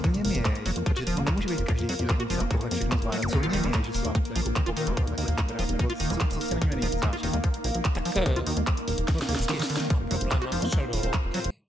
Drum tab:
HH |x--x--o--x--x--x--o--x--x--x--o--x--x--x--o--x--|x--x--o--x--x--x--o--x--x--x--o--x--x--x--o--x--|x--x--o--x--x--x--o--x--x--x--o--x--x--x--o--x--|x--x--o--x--x--x--o--x--x--x--o--x--x--x--o--x--|
CP |------------x-----------------------x-----------|------------x-----------------------x-----------|------------x-----------------------x-----------|------------x-----------------------x-----------|
SD |------------------------------------------------|------------------------------------------------|------------------------------------------------|------------------------------------------------|
BD |o-----------o-----------o-----------o-----------|o-----------o-----------o-----------o-----------|o-----------o-----------o-----------o-----------|o-----------o-----------o-----------o-----------|

HH |x--x--o--x--x--x--o--x--x--x--o--x--x--x--o--x--|x--x--o--x--x--x--o--x--x--x--o--x--x--x--o--x--|x-----o--x--x--x--o--x--x-----o--x--x-----o--x--|
CP |------------x-----------------------x-----------|------------x-----------------------x-----------|------------x-----------------------x-----------|
SD |------------------------------------------------|------------------------o---o---o---o---o---o---|------------------------------------------------|
BD |o-----------o-----------o-----------o-----------|o-----------o-----------o-----------------------|o-----------o-----------o-----------o-----------|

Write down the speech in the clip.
v něm je, jako, protože to nemůže být každý v téhle funkci a tohle všechno zvládat. Co v něm je, že se vám to jako povedlo ho takhle vybrat, nebo co, co si na něm nejvíc vážíte? Tak uh, vždycky s těma problémama šel do hloubky.